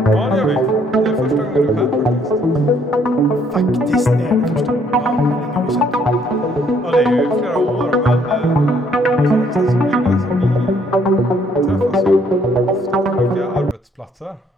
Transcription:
0.06 0.15 A2 loud
0.31 0.40 G3 medium
0.43 0.52 D3 medium
0.56 0.65 C3 medium
0.68 0.77 A3 medium
0.93 0.99 A3 loud
1.06 1.15 A3 loud
1.18 1.27 C3 medium
1.31 1.43 D3 medium
1.55 1.65 D3 medium
1.68 1.80 A2 medium
1.80 1.86 C3 medium
1.93 2.02 C3 medium
2.05 2.15 B2 loud
2.31 2.40 A3 medium
2.43 2.52 E3 medium
2.55 2.65 D3 medium
2.68 2.77 B3 medium
2.93 2.98 B3 medium
3.05 3.15 B3 medium
3.18 3.27 D3 medium
3.30 3.40 A3 medium
3.55 3.65 F#3 medium
3.68 3.80 B2 medium
3.81 3.90 D4 medium
3.93 3.99 B3 loud
4.06 4.15 B2 loud
4.31 4.40 A3 medium
4.43 4.52 E3 medium
4.56 4.65 D3 medium
4.68 4.77 B3 medium
4.93 4.99 B3 loud
5.06 5.15 B3 medium
5.18 5.27 D3 medium
5.31 5.40 A3 medium
5.56 5.65 F#3 medium
5.68 5.80 B2 medium
5.81 5.90 D4 medium
5.93 5.99 B3 loud
6.06 6.15 B2 loud
6.31 6.40 A3 medium
6.43 6.52 E3 medium
6.56 6.65 D3 medium
6.68 6.77 B3 medium
6.93 6.99 B3 loud
7.05 7.15 B3 loud
7.18 7.27 D3 medium
7.31 7.40 A3 medium
7.56 7.65 F#3 medium
7.68 7.80 B2 medium
7.81 7.90 D4 medium
7.93 7.99 B3 medium
8.06 8.15 B2 loud
8.31 8.40 A3 medium
8.43 8.52 E3 medium
8.56 8.65 D3 medium
8.68 8.77 B3 medium
8.93 8.99 B3 loud
9.05 9.15 B3 loud
9.18 9.27 D3 medium
9.30 9.40 A3 medium
9.55 9.65 F#3 medium
9.68 9.80 B2 medium
9.81 9.90 D4 medium
9.93 9.99 B3 loud
10.06 10.15 G2 loud
10.30 10.40 F#3 medium
10.43 10.52 B2 medium
10.55 10.65 B2 medium
10.68 10.77 G3 medium
10.93 10.98 G3 loud
11.06 11.15 G3 medium
11.18 11.27 B2 medium
11.30 11.40 F#3 medium
11.56 11.65 D3 medium
11.68 11.80 G2 medium
11.81 11.90 B3 medium
11.93 11.99 G3 loud
12.06 12.15 G2 loud
12.31 12.40 F#3 medium
12.44 12.52 B2 medium
12.56 12.65 B2 medium
12.68 12.77 G3 medium
12.93 12.99 G3 loud
13.05 13.15 G3 loud
13.18 13.27 B2 medium
13.30 13.40 F#3 medium
13.56 13.65 D3 medium

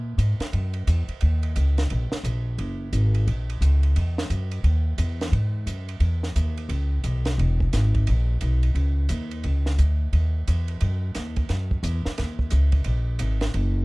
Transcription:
0.00 0.17 A#2 medium
0.18 0.38 G#2 medium
0.18 hi-hat pedal soft
0.18 ride medium
0.40 muted upright bass stroke soft
0.40 snare soft
0.40 ride soft
0.53 0.86 F#2 medium
0.53 ride soft
0.74 ride soft
0.87 1.07 E2 medium
0.87 hi-hat pedal soft
0.87 ride medium
1.08 muted upright bass stroke soft
1.08 ride soft
1.21 1.55 D#2 medium
1.21 ride medium
1.43 ride soft
1.56 1.89 C#2 medium
1.56 hi-hat pedal medium
1.56 ride medium
1.78 snare soft
1.78 ride soft
1.90 2.11 A#1 medium
1.90 ride soft
2.12 muted upright bass stroke soft
2.12 snare soft
2.24 2.57 A#1 medium
2.24 hi-hat pedal medium
2.24 ride medium
2.58 2.92 F#1 medium
2.58 ride medium
2.93 3.26 G#1 medium
2.93 hi-hat pedal soft
2.93 ride medium
3.15 ride soft
3.27 3.60 A#1 medium
3.27 ride soft
3.50 ride soft
3.61 3.94 C#2 medium
3.61 hi-hat pedal medium
3.61 ride medium
3.83 ride soft
3.96 4.29 E2 medium
3.96 ride medium
4.18 snare medium
4.30 4.63 F#2 medium
4.30 hi-hat pedal soft
4.30 ride medium
4.51 ride soft
4.64 4.97 D#2 medium
4.64 ride soft
4.98 5.31 E2 medium
4.98 hi-hat pedal medium
4.98 ride medium
5.21 snare soft
5.21 ride soft
5.32 5.66 G#2 medium
5.32 ride soft
5.66 6.00 F#2 medium
5.66 hi-hat pedal soft
5.66 ride medium
5.89 ride soft
6.00 6.34 E2 medium
6.00 ride soft
6.23 snare soft
6.36 6.68 D#2 medium
6.36 hi-hat pedal soft
6.36 ride medium
6.57 ride soft
6.69 7.03 C#2 medium
6.69 ride medium
7.04 7.37 B1 medium
7.04 hi-hat pedal soft
7.04 ride medium
7.25 snare soft
7.25 ride soft
7.38 7.72 E1 medium
7.38 ride medium
7.60 kick medium
7.73 8.06 G#1 medium
7.73 snare soft
7.73 hi-hat pedal medium
7.73 ride medium
7.95 kick soft
7.95 ride soft
8.07 8.41 A#1 medium
8.07 ride medium
8.41 8.74 B1 medium
8.41 hi-hat pedal soft
8.41 ride medium
8.63 ride soft
8.75 9.08 C#2 medium
8.75 ride soft
9.09 9.43 D#2 medium
9.09 hi-hat pedal soft
9.09 ride medium
9.31 ride soft
9.44 9.78 C#2 medium
9.44 ride medium
9.66 snare soft
9.79 10.12 D2 medium
9.79 hi-hat pedal soft
9.79 ride medium
10.13 10.46 D#2 medium
10.13 ride soft
10.48 10.81 E2 medium
10.48 hi-hat pedal medium
10.48 ride medium
10.68 ride soft
10.81 11.15 F#2 medium
10.81 ride medium
11.15 11.49 D#2 medium
11.15 snare soft
11.15 hi-hat pedal soft
11.15 ride medium
11.36 kick medium
11.36 ride soft
11.49 11.82 F#2 medium
11.49 snare soft
11.49 ride soft
11.71 kick soft
11.83 12.03 E2 medium
11.83 hi-hat pedal medium
11.83 ride medium
12.06 muted upright bass stroke soft
12.06 snare soft
12.18 12.51 D#2 medium
12.18 snare soft
12.18 ride medium
12.39 kick medium
12.51 12.85 C#2 medium
12.51 hi-hat pedal soft
12.51 ride medium
12.72 kick soft
12.72 ride soft
12.84 13.20 A#1 medium
12.84 ride medium
13.19 13.54 G#1 medium
13.19 hi-hat pedal medium
13.19 ride medium
13.41 snare medium
13.41 ride soft
13.54 13.85 F#1 medium
13.54 ride soft

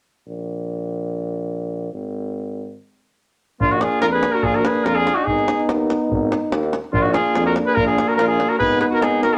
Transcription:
0.26 1.90 A#1 medium
1.93 2.75 G#1 medium
3.60 3.83 A#1 medium
3.60 5.23 A#3 medium
3.60 5.29 D4 medium
3.60 3.75 D4 medium
3.60 3.73 F4 medium
3.60 davul low medium
3.71 3.84 D#4 medium
3.71 3.83 F#4 medium
3.71 davul high soft
3.81 4.03 F4 medium
3.81 4.01 G#4 medium
3.81 davul high medium
3.92 davul high soft
4.01 4.24 F2 medium
4.01 4.08 F4 medium
4.01 4.06 A#4 medium
4.01 davul high medium
4.12 4.36 G#4 medium
4.12 4.33 B4 medium
4.23 davul high medium
4.32 4.47 F#4 medium
4.32 4.45 A#4 medium
4.43 4.66 A#1 medium
4.43 4.57 F4 medium
4.43 4.56 G#4 medium
4.43 davul low medium
4.54 4.67 F#4 medium
4.54 4.66 A#4 medium
4.54 davul high soft
4.65 4.88 G#4 medium
4.65 4.85 B4 medium
4.65 davul high medium
4.75 davul high soft
4.84 5.07 F2 medium
4.84 4.97 F4 medium
4.84 4.96 A#4 medium
4.84 davul high medium
4.95 5.19 F4 medium
4.95 5.16 G#4 medium
5.07 davul high medium
5.15 5.26 D#4 medium
5.15 5.26 F#4 medium
5.24 5.49 G#1 medium
5.24 5.68 D#4 medium
5.24 6.77 D#4 medium
5.24 5.67 G#4 medium
5.24 davul low medium
5.28 6.74 B3 medium
5.38 davul high soft
5.48 davul high medium
5.59 davul high soft
5.68 5.91 D#2 medium
5.68 davul high medium
5.90 davul high medium
6.10 6.33 G#1 medium
6.10 davul low medium
6.32 davul high medium
6.51 6.74 D#2 medium
6.51 davul high medium
6.63 davul high soft
6.73 davul high medium
6.84 davul high soft
6.92 7.16 A#1 medium
6.92 8.57 A#3 medium
6.92 8.56 D4 medium
6.92 7.05 D4 medium
6.92 7.03 F4 medium
6.92 davul low medium
7.02 7.12 D#4 medium
7.02 7.13 F#4 medium
7.02 davul high soft
7.12 7.43 F4 medium
7.12 7.43 G#4 medium
7.12 davul high medium
7.26 davul high soft
7.35 7.58 F2 medium
7.35 davul high medium
7.46 7.55 F#4 medium
7.46 7.55 A#4 medium
7.56 davul high medium
7.66 7.78 G#4 medium
7.66 7.76 B4 medium
7.75 7.99 A#1 medium
7.75 7.86 F4 medium
7.75 7.86 A#4 medium
7.75 davul low medium
7.86 8.10 F4 medium
7.86 8.09 G#4 medium
7.86 davul high soft
7.98 davul high medium
8.08 8.18 F#4 medium
8.08 8.15 A#4 medium
8.08 davul high soft
8.16 8.41 A#1 medium
8.16 8.28 F4 medium
8.16 8.27 A#4 medium
8.16 davul high medium
8.28 8.51 F4 medium
8.28 8.50 G#4 medium
8.40 davul high medium
8.49 8.58 F#4 medium
8.49 8.58 A#4 medium
8.59 8.83 G#1 medium
8.59 9.38 B3 medium
8.59 9.38 D#4 medium
8.59 8.79 G#4 medium
8.59 8.79 B4 medium
8.59 davul low medium
8.72 davul high soft
8.80 8.85 G#4 medium
8.80 8.86 B4 medium
8.80 davul high medium
8.90 9.02 F#4 medium
8.90 9.05 A#4 medium
8.90 davul high soft
9.00 9.24 G#1 medium
9.00 9.22 D#4 medium
9.00 9.22 G#4 medium
9.00 davul high medium
9.23 9.35 F#4 medium
9.23 9.35 A#4 medium
9.23 davul high medium
9.34 9.38 F4 medium
9.34 9.38 G#4 medium

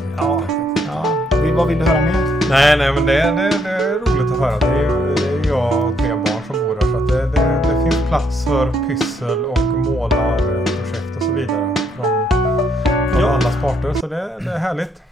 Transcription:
0.00 0.45 F#2 medium
0.00 1.27 B3 medium
0.00 1.28 F#4 medium
0.00 1.28 A4 medium
0.00 1.28 D5 medium
0.21 0.39 E4 medium
0.21 closed hi-hat medium
0.49 0.83 D4 medium
0.49 closed hi-hat medium
0.76 snare medium
0.76 closed hi-hat medium
1.04 1.21 A4 medium
1.04 1.30 A5 medium
1.04 snare soft
1.04 closed hi-hat medium
1.31 1.83 B1 loud
1.31 1.86 B3 soft
1.31 1.66 F#4 medium
1.31 1.85 F#4 soft
1.31 1.87 A4 soft
1.31 1.87 D5 medium
1.31 kick loud
1.31 closed hi-hat medium
1.59 closed hi-hat medium
1.86 2.12 B1 loud
1.86 4.57 D4 medium
1.86 2.04 D4 medium
1.86 4.57 F#4 medium
1.86 4.58 C#5 medium
1.86 kick loud
1.86 closed hi-hat medium
2.13 3.20 B1 medium
2.13 2.48 F#4 medium
2.13 kick medium
2.13 closed hi-hat medium
2.41 snare loud
2.41 closed hi-hat medium
2.68 closed hi-hat medium
2.96 3.14 E4 medium
2.96 closed hi-hat medium
3.24 3.58 D4 medium
3.24 closed hi-hat medium
3.51 snare loud
3.51 closed hi-hat medium
3.79 3.96 A4 medium
3.79 snare soft
3.79 closed hi-hat medium
4.06 4.57 B1 medium
4.06 4.41 F#4 medium
4.06 kick medium
4.06 snare soft
4.06 closed hi-hat medium
4.34 closed hi-hat medium
4.61 4.87 B1 medium
4.61 7.32 B3 medium
4.61 4.79 D4 medium
4.61 7.32 F#4 medium
4.61 7.33 A4 medium
4.61 7.33 D5 medium
4.61 kick loud
4.61 closed hi-hat medium
4.89 5.95 F#2 medium
4.89 5.23 F#4 medium
4.89 closed hi-hat soft
5.17 snare loud
5.17 closed hi-hat medium
5.44 kick medium
5.44 closed hi-hat medium
5.71 5.88 E4 medium
5.71 closed hi-hat medium
5.99 6.33 D4 medium
5.99 kick medium
5.99 closed hi-hat medium
6.26 snare loud
6.26 closed hi-hat medium
6.53 6.71 A4 medium
6.53 closed hi-hat medium
6.81 7.32 B1 medium
6.81 7.16 F#4 medium
6.81 kick loud
6.81 closed hi-hat medium
7.09 kick medium
7.09 closed hi-hat medium
7.36 7.62 B1 loud
7.36 10.07 B3 medium
7.36 7.53 C#4 medium
7.36 10.07 G#4 medium
7.36 10.07 C#5 medium
7.36 10.07 E5 medium
7.36 kick loud
7.36 closed hi-hat medium
7.63 8.70 B1 medium
7.63 7.98 E4 medium
7.63 kick medium
7.63 closed hi-hat medium
7.91 snare medium
7.91 closed hi-hat medium
8.19 closed hi-hat medium
8.46 8.64 D4 medium
8.46 closed hi-hat medium
8.73 9.08 C#4 medium
8.73 closed hi-hat medium
9.01 snare loud
9.01 closed hi-hat medium
9.28 9.46 G#4 medium
9.28 closed hi-hat medium
9.56 10.07 B1 medium
9.56 9.90 E4 medium
9.56 kick loud
9.56 snare soft
9.56 closed hi-hat medium
9.83 closed hi-hat medium
10.11 10.36 B1 medium
10.11 12.82 B3 medium
10.11 10.28 D4 medium
10.11 12.82 F#4 medium
10.11 12.82 A4 medium
10.11 12.57 D5 medium
10.11 kick loud
10.11 closed hi-hat medium
10.38 11.44 F#2 medium
10.38 10.73 F#4 medium
10.38 kick medium
10.38 closed hi-hat soft
10.66 snare loud
10.66 closed hi-hat medium
10.93 snare soft
10.93 closed hi-hat medium
11.21 11.38 E4 medium
11.21 closed hi-hat medium
11.48 11.83 D4 medium
11.48 closed hi-hat medium
11.76 snare loud
11.76 closed hi-hat medium
12.03 12.20 A4 medium
12.03 12.29 G#5 medium
12.03 closed hi-hat medium
12.31 12.82 B1 medium
12.31 12.65 F#4 medium
12.31 12.44 F#5 medium
12.31 kick loud
12.31 closed hi-hat medium
12.45 12.57 E5 medium
12.58 12.84 D5 medium
12.58 closed hi-hat medium
12.85 13.11 B1 loud
12.85 14.01 D4 medium
12.85 13.03 D4 medium
12.85 14.01 F#4 medium
12.85 14.01 C#5 medium
12.85 kick loud
12.85 closed hi-hat medium
13.13 14.01 B1 medium
13.13 13.47 F#4 medium
13.13 kick medium
13.13 closed hi-hat medium
13.41 snare loud
13.41 closed hi-hat medium
13.68 closed hi-hat medium
13.95 14.01 E4 medium
13.95 snare soft
13.95 closed hi-hat medium

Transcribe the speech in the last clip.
Tack, Ja. tack, tack, tack. Ja, vad vill du höra mer? Nej, nej men det, det, det är roligt att höra. Det är ju det är jag och tre barn som bor där. Så att det, det, det finns plats för pyssel och målarprojekt och så vidare. Från, från Ja. allas parter. Så det, det är härligt.